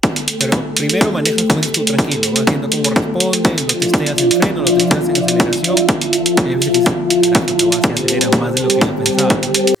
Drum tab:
HH |xxxxx-xxx-xxxxxx|xxxxx-xxx-xxxxxx|xxxxx-xxx-xxxxxx|xxxxx-xxx-xxxxxx|
BD |o---o---o---o---|o---o---o---o---|o---o---o---o---|o---o---o---o---|

HH |xxxxx-xxx-xxxxxx|
BD |o---o---o---o---|